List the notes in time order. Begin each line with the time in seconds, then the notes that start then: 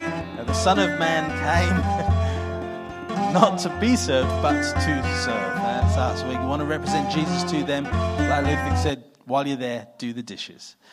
Already playing: F2 C3 F3
0.06 E3 F3, tabla te
0.21 tabla ke
0.35 tabla te
0.48 A3, tabla na, tabla ge
0.68 F3
0.75 D4, tabla te
1.01 C4, tabla te
1.15 tabla te
1.28 F2 B3, tabla ke
1.41 tabla te
1.54 B3, tabla na, tabla ge
1.76 A3
1.81 G3, tabla ge
1.91 C3
2.08 A3, tabla tin, tabla ge
2.36 F4
2.51 F3
2.62 F4, tabla te
2.75 tabla te
2.89 F4, tabla ke
3.02 tabla te
3.09 F3 A3
3.16 G3, tabla tin
3.42 F3
3.69 F4, tabla na
3.74 F2
3.95 F4
4.22 A3, tabla na, tabla ge
4.32 C3
4.49 D4
4.76 C4, tabla na, tabla ge
4.92 F3
5.02 B3, tabla ge
5.29 B3, tabla na
5.53 F3 G3
5.82 A3, tabla tin, tabla ge
6.08 F4
6.13 F2
6.35 tabla na
6.60 F4
6.74 C3
6.87 G3, tabla tin
7.13 F3, tabla na
7.20 E3
7.26 F3
7.33 F3
7.40 tabla na
7.65 F4
7.85 B3
7.91 F3 A3 F4, tabla na, tabla ge
8.17 D4 F4, tabla ge
8.44 C4, tabla na, tabla ge
8.52 F2
8.70 B3, tabla ge